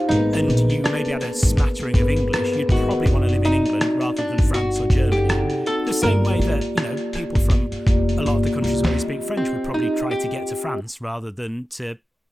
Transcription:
0.00 0.13 D#4 medium
0.00 0.12 G4 medium
0.00 0.13 C5 medium
0.00 0.12 F5 medium
0.09 0.43 G#1 medium
0.09 0.17 A#3 medium
0.09 0.84 D#4 medium
0.09 1.47 G#4 medium
0.09 1.48 A#4 medium
0.09 1.49 B4 medium
0.09 closed hi-hat medium
0.15 1.50 B3 medium
0.33 closed hi-hat soft
0.48 0.66 A#1 medium
0.48 closed hi-hat medium
0.70 closed hi-hat medium
0.84 2.28 D4 medium
0.84 cross-stick loud
0.84 closed hi-hat medium
1.05 closed hi-hat soft
1.21 cross-stick soft
1.21 closed hi-hat medium
1.43 1.57 G#1 medium
1.43 kick medium
1.43 closed hi-hat soft
1.57 kick medium
1.57 closed hi-hat medium
1.79 muted upright bass stroke medium
1.79 closed hi-hat soft
1.94 2.27 G1 medium
1.94 2.63 B3 medium
1.94 2.64 G#4 medium
1.94 2.64 A#4 medium
1.94 2.65 B4 medium
1.94 kick loud
1.94 closed hi-hat medium
2.16 closed hi-hat soft
2.33 cross-stick loud
2.33 closed hi-hat medium
2.53 closed hi-hat soft
2.67 2.88 G#1 medium
2.67 3.03 B3 medium
2.67 3.03 G#4 medium
2.67 3.04 A#4 medium
2.67 3.04 D#5 loud
2.67 kick medium
2.67 closed hi-hat medium
2.72 3.41 F#4 medium
2.91 closed hi-hat soft
3.06 3.57 F#1 loud
3.06 4.44 C4 medium
3.06 4.45 D#4 medium
3.06 4.45 F#4 medium
3.06 4.46 D5 medium
3.06 kick loud
3.06 closed hi-hat medium
3.29 closed hi-hat soft
3.45 4.15 D#4 medium
3.45 closed hi-hat medium
3.66 closed hi-hat medium
3.81 cross-stick loud
3.81 closed hi-hat medium
4.01 closed hi-hat soft
4.17 4.53 D4 medium
4.17 closed hi-hat medium
4.38 4.85 G1 medium
4.38 kick medium
4.38 closed hi-hat medium
4.54 5.08 F#4 medium
4.54 closed hi-hat medium
4.76 closed hi-hat soft
4.90 5.41 F#1 medium
4.90 5.61 C4 medium
4.90 5.62 D#4 medium
4.90 kick loud
4.90 closed hi-hat medium
4.95 5.63 A4 medium
4.95 5.62 F#5 medium
5.12 5.67 G4 loud
5.12 closed hi-hat soft
5.29 cross-stick loud
5.29 closed hi-hat medium
5.50 closed hi-hat soft
5.66 6.01 C4 medium
5.66 6.02 D#4 medium
5.66 6.02 F#4 medium
5.66 6.02 A4 loud
5.66 6.03 A4 medium
5.66 closed hi-hat medium
5.87 closed hi-hat soft
6.02 6.35 G1 loud
6.02 7.40 A#3 medium
6.02 7.41 F4 medium
6.02 7.41 G4 medium
6.02 8.21 A#4 loud
6.02 7.42 D5 medium
6.02 closed hi-hat medium
6.25 closed hi-hat soft
6.39 6.58 G#1 medium
6.39 closed hi-hat medium
6.61 closed hi-hat medium
6.77 cross-stick loud
6.77 closed hi-hat medium
6.97 closed hi-hat soft
7.13 cross-stick soft
7.13 closed hi-hat medium
7.35 7.50 G1 medium
7.35 kick medium
7.35 closed hi-hat soft
7.50 kick medium
7.50 closed hi-hat medium
7.72 muted upright bass stroke soft
7.72 closed hi-hat soft
7.87 8.20 F1 medium
7.87 8.57 A#3 medium
7.87 8.57 F4 medium
7.87 8.58 G4 medium
7.87 kick loud
7.87 closed hi-hat medium
7.91 8.58 D5 medium
8.09 closed hi-hat soft
8.25 8.43 G1 medium
8.25 closed hi-hat medium
8.47 closed hi-hat soft
8.62 8.80 C2 medium
8.62 8.97 A#3 medium
8.62 8.97 F4 medium
8.62 8.98 G4 medium
8.62 8.98 D5 medium
8.62 closed hi-hat medium
8.83 8.98 D2 medium
8.83 snare medium
8.83 closed hi-hat soft
9.00 9.68 C4 medium
9.00 9.69 F4 medium
9.00 9.69 G4 medium
9.00 9.70 D#5 medium
9.37 9.74 C4 medium
9.73 10.81 C4 medium
9.73 10.12 D#4 medium
9.73 10.81 F4 medium
9.73 10.81 G4 medium
9.73 10.81 D#5 medium
10.11 10.81 G4 medium

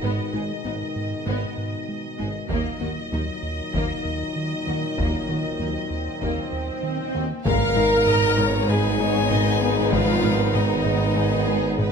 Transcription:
0.00 0.15 G#1 medium
0.00 0.11 G#1 medium
0.00 0.21 G#2 medium
0.00 0.11 G#2 medium
0.00 2.47 B2 soft
0.00 2.47 D#3 soft
0.00 2.47 G#3 soft
0.00 0.21 G#3 medium
0.00 0.32 B3 medium
0.00 2.47 D#4 soft
0.00 2.47 D#5 soft
0.33 0.46 G#1 soft
0.33 0.43 G#1 soft
0.33 0.42 G#2 soft
0.33 0.53 G#3 medium
0.33 0.42 B3 soft
0.33 0.52 D#4 medium
0.33 0.41 G#4 soft
0.65 0.77 G#1 soft
0.65 0.73 G#1 soft
0.65 0.73 G#2 soft
0.65 0.84 G#2 soft
0.65 0.83 B3 soft
0.65 0.73 B3 soft
0.65 0.73 D#4 soft
0.96 1.15 G#2 medium
1.26 1.39 G#1 medium
1.26 1.35 G#1 medium
1.26 1.35 G#2 medium
1.26 1.45 G#2 medium
1.26 1.45 G#3 medium
1.26 1.55 B3 medium
1.58 1.76 G#2 medium
1.89 2.07 G#3 medium
2.19 2.32 G#1 soft
2.19 2.28 G#1 soft
2.19 2.28 G#2 soft
2.19 2.38 G#3 medium
2.19 2.27 B3 medium
2.19 2.38 D#4 medium
2.19 2.27 G#4 soft
2.49 2.62 D#2 medium
2.49 2.69 D#2 medium
2.49 2.59 D#2 medium
2.49 7.10 A#2 medium
2.49 2.69 D#3 medium
2.49 7.11 D#3 medium
2.49 7.10 F#3 medium
2.49 2.79 A#3 medium
2.49 7.10 D#4 medium
2.49 7.21 D#5 medium
2.49 taiko medium
2.81 2.93 D#2 soft
2.81 2.90 D#2 soft
2.81 3.00 D#3 medium
2.81 2.89 A#3 soft
2.81 3.00 A#3 medium
2.81 2.89 F#4 soft
3.12 3.24 D#2 soft
3.12 3.31 D#2 medium
3.12 3.21 D#2 soft
3.12 3.31 F#3 medium
3.12 3.20 A#3 soft
3.12 3.20 D#4 soft
3.43 3.62 D#2 medium
3.74 3.86 D#2 medium
3.74 3.93 D#2 medium
3.74 3.83 D#2 medium
3.74 3.92 D#3 medium
3.74 4.03 A#3 medium
3.74 taiko medium
4.05 4.24 D#2 soft
4.36 4.55 D#3 soft
4.67 4.79 D#2 soft
4.67 4.75 D#2 soft
4.67 4.76 D#2 soft
4.67 4.85 D#3 soft
4.67 4.86 A#3 medium
4.67 4.75 A#3 soft
4.67 4.76 F#4 soft
4.98 5.16 D#2 medium
4.98 5.06 D#2 soft
4.98 5.11 D#2 soft
4.98 5.16 D#3 medium
4.98 5.27 A#3 soft
4.98 5.28 A#3 soft
4.98 taiko medium
4.98 swell soft
5.29 5.37 D#2 soft
5.29 5.41 D#2 soft
5.29 5.37 D#2 soft
5.29 5.47 D#3 soft
5.29 5.47 A#3 medium
5.29 5.37 A#3 soft
5.29 5.37 F#4 soft
5.59 5.78 D#2 medium
5.59 5.68 D#2 soft
5.59 5.72 D#2 soft
5.59 5.68 D#2 soft
5.59 5.78 F#3 soft
5.59 5.68 A#3 soft
5.59 5.69 D#4 soft
5.90 6.09 D#2 medium
6.21 6.40 D#2 medium
6.21 6.30 D#2 soft
6.21 6.34 D#2 soft
6.21 6.30 D#2 soft
6.21 6.40 D#3 medium
6.21 6.51 A#3 soft
6.21 taiko medium
6.53 6.71 D#2 medium
6.83 7.02 D#3 soft
7.15 7.23 D#2 soft
7.15 7.27 D#2 soft
7.15 7.23 D#2 soft
7.15 7.33 D#3 medium
7.15 7.33 A#3 medium
7.15 7.24 A#3 soft
7.15 7.23 F#4 soft
7.45 11.91 G#1 medium
7.45 7.64 G#2 loud
7.45 11.91 G#2 medium
7.45 11.91 D#3 medium
7.45 7.64 G#3 loud
7.45 11.91 B3 medium
7.45 11.91 D#4 medium
7.45 8.66 A#4 loud
7.45 8.04 F5 loud
7.45 8.71 A#5 loud
7.45 taiko loud
7.45 impact medium
7.76 7.94 G#3 medium
7.76 7.95 D#4 medium
7.76 taiko mid medium
8.07 8.25 G#2 medium
8.07 8.26 G#4 medium
8.07 8.39 D#5 medium
8.07 taiko mid medium
8.38 8.56 G#3 medium
8.38 8.57 D#4 medium
8.38 8.70 C#5 medium
8.38 taiko mid medium
8.69 8.87 G#2 medium
8.69 8.88 G#3 loud
8.69 9.93 G#3 medium
8.69 9.93 G#4 medium
8.69 9.00 B4 medium
8.69 9.92 G#5 loud
9.00 9.19 G#3 medium
9.00 9.18 D#4 medium
9.00 9.31 C#5 medium
9.31 9.49 G#2 medium
9.31 9.50 G#4 medium
9.31 9.62 D#5 medium
9.31 taiko mid medium
9.62 9.81 G#2 medium
9.62 9.80 B3 medium
9.62 10.53 B4 medium
9.92 10.11 G#2 medium
9.92 10.55 F3 loud
9.92 10.11 G#3 medium
9.92 10.55 F4 medium
9.92 10.56 F5 loud
9.92 taiko medium
10.23 10.43 G#3 medium
10.23 10.42 D#4 medium
10.23 taiko mid medium
10.53 10.74 G#2 medium
10.53 11.91 D#3 medium
10.53 11.91 D#4 medium
10.53 10.72 G#4 medium
10.53 11.17 A#4 medium
10.53 11.91 D#5 medium
10.53 taiko mid medium
10.84 11.05 G#3 medium
10.84 11.03 D#4 medium
10.84 taiko mid medium
11.16 11.35 G#2 medium
11.16 11.35 G#3 loud
11.16 11.79 G#4 medium
11.47 11.66 G#3 medium
11.47 11.66 D#4 medium
11.78 11.91 G#2 medium
11.78 11.91 G#4 medium
11.78 11.91 B4 medium
11.78 taiko mid medium

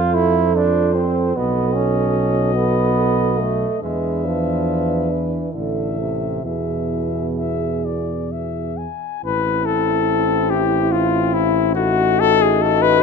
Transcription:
0.00 1.32 F2 medium
0.00 0.16 F4 loud
0.00 1.33 F4 medium
0.00 1.33 A4 medium
0.00 0.52 C5 medium
0.14 0.57 E4 loud
0.55 0.94 D4 medium
0.55 1.38 C5 medium
0.95 1.37 C4 medium
1.35 3.66 B1 medium
1.35 1.76 B3 medium
1.35 3.65 F#4 medium
1.35 3.79 A4 medium
1.35 3.83 D#5 medium
1.75 2.57 C#4 medium
2.56 3.41 B3 loud
3.40 3.81 A3 medium
3.82 5.50 E2 medium
3.82 4.26 G#3 medium
3.82 5.54 D4 medium
3.82 5.50 B4 medium
3.82 5.38 E5 medium
4.25 5.11 F3 medium
5.10 5.54 E3 medium
5.53 6.43 A1 medium
5.53 6.00 D3 medium
5.53 6.43 E4 soft
5.53 6.44 A4 soft
5.53 6.43 E5 soft
5.99 6.46 C3 medium
6.44 8.86 E2 medium
6.44 8.78 B2 medium
6.44 8.85 E4 soft
6.44 8.86 G#4 soft
6.44 7.28 E5 soft
7.37 7.87 E5 medium
7.85 8.33 D5 soft
8.32 8.79 E5 soft
8.77 9.23 G#5 medium
9.22 13.02 A1 medium
9.22 11.78 C4 medium
9.22 11.73 E4 medium
9.22 9.67 B4 medium
9.65 10.51 A4 medium
10.50 10.94 G4 loud
10.92 11.35 F4 medium
11.34 11.75 E4 loud
11.75 13.02 A3 medium
11.75 13.02 D#4 medium
11.75 12.21 F#4 loud
11.75 13.02 F#4 medium
12.20 12.43 A4 loud
12.42 12.63 G#4 loud
12.62 12.84 A4 loud
12.82 13.02 B4 loud

